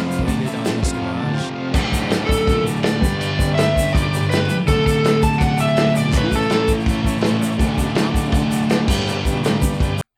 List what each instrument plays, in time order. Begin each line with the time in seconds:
Already playing: distorted electric guitar F2 C3 F3
0.06 transistor combo organ F4 C5 F5
0.11 shaker
0.19 kick
0.24 distorted electric guitar D2, transistor combo organ F#4 A4 D5, kick, open hi-hat
0.29 distorted electric guitar A2 D3, shaker
0.45 distorted electric guitar A2 E3 A3, transistor combo organ E4 A4 E5, shaker
0.56 shaker
0.65 snare, open hi-hat, shaker
0.81 distorted electric guitar F2 C3 F3, transistor combo organ F4 C5 F5, kick
0.93 shaker
1.17 distorted electric guitar D2, transistor combo organ A4 D5 F#5 A5
1.22 distorted electric guitar A2 D3
1.33 transistor combo organ F4 C5 F5 G5
1.39 distorted electric guitar F2 C3 F3
1.53 transistor combo organ F4 C5 F5
1.72 distorted electric guitar D2, transistor combo organ F#4 A4 D5, kick, crash, shaker
1.76 distorted electric guitar A2 D3
1.90 transistor combo organ F#4 A4 D5, kick
1.94 shaker
2.10 transistor combo organ F#4 A4 D5, snare, crash, shaker
2.26 transistor combo organ F#4 A4 D5, electric slide guitar A4, kick
2.32 shaker
2.47 transistor combo organ F#4 A4 D5, kick, crash, shaker
2.65 transistor combo organ F#4 A4 D5, shaker
2.83 transistor combo organ F#4 A4 D5, electric slide guitar D5, snare, crash, shaker
3.00 distorted electric guitar G2 D3, transistor combo organ G4 B4 D5, kick, shaker
3.06 distorted electric guitar G3
3.20 electric slide guitar D5, crash, shaker
3.39 transistor combo organ G4 B4 D5, kick, shaker
3.55 electric slide guitar E5, crash
3.59 transistor combo organ G4 B4, snare, shaker
3.63 transistor combo organ D5
3.75 transistor combo organ G4 B4 D5, kick, shaker
3.88 shaker
3.93 transistor combo organ G4 B4 D5, electric slide guitar D5, kick, crash
3.97 shaker
4.12 transistor combo organ G4 B4 D5, shaker
4.29 transistor combo organ G4 B4 D5, electric slide guitar B4, crash, shaker
4.34 snare
4.48 transistor combo organ G4 B4 D5, shaker
4.67 distorted electric guitar D2 A2, transistor combo organ F#4 A4, electric slide guitar A4, kick, crash, shaker
4.71 distorted electric guitar D3, transistor combo organ D5
4.86 transistor combo organ F#4 A4 D5, electric slide guitar A4, kick, shaker
5.03 transistor combo organ F#4 A4 D5, snare, crash, shaker
5.19 transistor combo organ F#4 A4 D5, kick, shaker
5.23 electric slide guitar A5
5.38 transistor combo organ F#4 A4 D5, electric slide guitar F#5, kick, crash, shaker
5.57 transistor combo organ F#4 A4 D5, electric slide guitar E5, shaker
5.77 transistor combo organ F#4 A4 D5, snare, crash, shaker
5.93 transistor combo organ F#4 A4 D5, electric slide guitar D5, shaker
6.12 distorted electric guitar A2 E3, transistor combo organ C#3 E4 A4 C#5, kick, crash, shaker
6.17 distorted electric guitar A3, electric slide guitar B4
6.32 transistor combo organ C#3 E4 A4 C#5, electric slide guitar A4, kick, shaker
6.50 transistor combo organ C#3 E4, snare, crash, shaker
6.54 transistor combo organ A4 C#5
6.68 transistor combo organ C#3 E4 A4 C#5, kick, shaker
6.80 shaker
6.86 transistor combo organ E4 C#5, kick, crash, shaker
6.90 transistor combo organ C#3 A4
7.04 transistor combo organ C#3 E4 A4 C#5, kick, shaker
7.21 transistor combo organ C#3 C#5, snare, crash
7.26 transistor combo organ E4 A4, shaker
7.38 transistor combo organ C#3 E4 A4 C#5
7.43 shaker
7.58 distorted electric guitar D2 A2, transistor combo organ F#4 A4 D5, kick, crash, shaker
7.64 distorted electric guitar D3
7.77 transistor combo organ F#4 A4 D5, kick, shaker
7.95 transistor combo organ F#4 A4 D5, snare, crash, shaker
8.11 transistor combo organ F#4 A4 D5, kick
8.16 shaker
8.29 transistor combo organ F#4 A4 D5, kick, crash
8.35 shaker
8.48 transistor combo organ F#4 A4 D5, shaker
8.68 transistor combo organ F#4 A4 D5, snare, crash, shaker
8.86 distorted electric guitar G2 D3, transistor combo organ G4 B4 D5, kick, crash
8.90 distorted electric guitar G3, shaker
9.07 crash, shaker
9.25 transistor combo organ G4 B4 D5, kick, shaker
9.42 transistor combo organ G4 B4 D5, snare, crash, shaker
9.60 transistor combo organ G4 B4 D5, kick, shaker
9.73 shaker
9.80 transistor combo organ G4 B4 D5, kick, crash, shaker
9.98 shaker